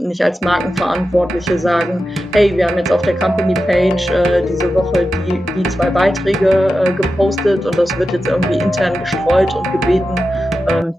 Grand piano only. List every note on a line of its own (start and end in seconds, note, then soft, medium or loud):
0.43 0.71 E3 medium
0.43 0.71 E4 medium
0.78 1.06 A3 medium
0.78 1.06 A4 medium
1.12 1.27 D#3 medium
1.12 1.27 D#4 medium
1.30 1.58 F#3 medium
1.30 1.58 F#4 medium
1.65 1.93 G3 medium
1.65 1.93 G4 medium
1.99 2.28 D3 medium
1.99 2.28 D4 medium
2.34 2.62 G3 medium
2.34 2.62 G4 medium
2.69 2.97 E4 medium
2.69 2.97 E5 medium
3.03 3.18 C4 medium
3.03 3.18 C5 medium
3.20 3.49 F3 medium
3.20 3.50 F4 medium
3.20 3.50 E5 medium
3.56 3.70 A3 medium
3.56 3.70 A4 medium
3.56 3.71 C5 medium
3.73 4.02 F3 medium
3.73 4.02 F4 medium
3.73 4.02 F5 medium
4.08 4.36 F3 medium
4.08 4.37 F4 medium
4.08 4.37 F5 medium
4.43 4.72 D#3 medium
4.43 4.72 D#4 medium
4.43 4.72 D#5 medium
4.78 5.06 F#3 medium
4.78 5.06 F#4 medium
4.78 5.07 A#4 medium
5.13 5.27 D#3 medium
5.13 5.27 D#4 medium
5.13 5.27 D#5 medium
5.30 5.44 A3 medium
5.30 5.45 A4 medium
5.30 5.45 C5 medium
5.48 5.76 D#3 medium
5.48 5.76 D#4 medium
5.48 5.76 D#5 medium
5.82 5.97 C#3 medium
5.82 5.96 C#4 medium
5.82 5.97 C#5 medium
5.99 6.28 C#3 medium
5.99 6.28 C#4 medium
5.99 6.28 C#5 medium
6.35 6.49 F3 medium
6.35 6.49 F4 medium
6.35 6.49 G#4 medium
6.52 6.80 C#3 medium
6.52 6.81 C#4 medium
6.52 6.81 C#5 medium
6.86 7.15 C#3 medium
6.86 7.15 C#4 medium
6.86 7.15 C#5 medium
7.22 7.50 C#3 medium
7.22 7.50 C#4 medium
7.22 7.50 C#5 medium
7.57 7.85 G3 medium
7.57 7.85 G4 medium
7.57 7.85 B4 medium
7.91 8.05 C#3 medium
7.91 8.05 C#4 medium
7.91 8.06 C#5 medium
8.08 8.23 G3 medium
8.08 8.23 G4 medium
8.08 8.23 B4 medium
8.25 8.54 C#3 medium
8.25 8.54 C#4 medium
8.25 8.54 C#5 medium
8.60 8.75 C3 medium
8.60 8.75 C4 medium
8.60 8.75 C5 medium
8.78 9.06 C3 medium
8.78 9.07 C4 medium
8.78 9.07 C5 medium
9.13 9.27 D#3 medium
9.13 9.27 D#4 medium
9.13 9.27 G4 medium
9.30 9.59 C3 medium
9.30 9.59 C4 medium
9.30 9.59 C5 medium
9.65 9.94 C3 medium
9.65 9.94 C4 medium
9.65 9.94 C5 medium
10.00 10.29 C3 medium
10.00 10.29 C4 medium
10.00 10.29 C5 medium
10.35 10.63 E3 medium
10.35 10.64 E4 medium
10.35 10.64 G4 medium
10.70 10.82 C3 medium
10.70 10.82 C4 medium
10.70 10.82 C5 medium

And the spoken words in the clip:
nicht als Markenverantwortliche sagen, hey, wir haben jetzt auf der Company Page äh, diese Woche die, die zwei Beiträge äh, gepostet und das wird jetzt irgendwie intern gestreut und gebeten, ähm,